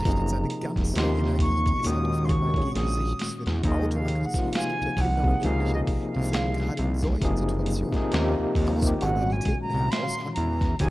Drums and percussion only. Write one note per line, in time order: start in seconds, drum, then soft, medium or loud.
0.05 kick loud
0.05 closed hi-hat medium
0.50 closed hi-hat medium
0.76 kick medium
0.76 snare soft
0.76 closed hi-hat soft
0.95 snare loud
0.95 closed hi-hat medium
1.24 snare soft
1.39 kick medium
1.39 closed hi-hat medium
1.66 kick medium
1.66 closed hi-hat soft
1.84 closed hi-hat medium
2.29 kick medium
2.29 closed hi-hat medium
2.54 kick medium
2.54 closed hi-hat soft
2.75 snare medium
2.75 closed hi-hat medium
3.19 snare medium
3.19 closed hi-hat medium
3.46 snare medium
3.46 closed hi-hat soft
3.63 kick loud
3.63 closed hi-hat medium
4.08 closed hi-hat medium
4.34 kick medium
4.34 snare soft
4.34 closed hi-hat soft
4.53 snare loud
4.53 closed hi-hat medium
4.97 kick medium
4.97 open hi-hat soft
5.24 kick medium
5.43 closed hi-hat medium
5.87 kick medium
5.87 closed hi-hat medium
6.33 snare loud
6.33 closed hi-hat medium
6.60 snare soft
6.77 closed hi-hat medium
7.03 kick medium
7.03 snare soft
7.03 closed hi-hat soft
7.22 kick loud
7.22 closed hi-hat medium
7.66 closed hi-hat medium
7.93 kick medium
7.93 snare soft
7.93 closed hi-hat soft
8.12 snare loud
8.12 closed hi-hat medium
8.55 kick medium
8.55 open hi-hat soft
8.82 kick medium
9.01 closed hi-hat medium
9.45 kick medium
9.45 closed hi-hat medium
9.92 snare loud
9.92 closed hi-hat medium
10.19 snare soft
10.36 closed hi-hat medium
10.61 kick medium
10.61 snare soft
10.61 closed hi-hat soft
10.79 kick loud
10.79 closed hi-hat medium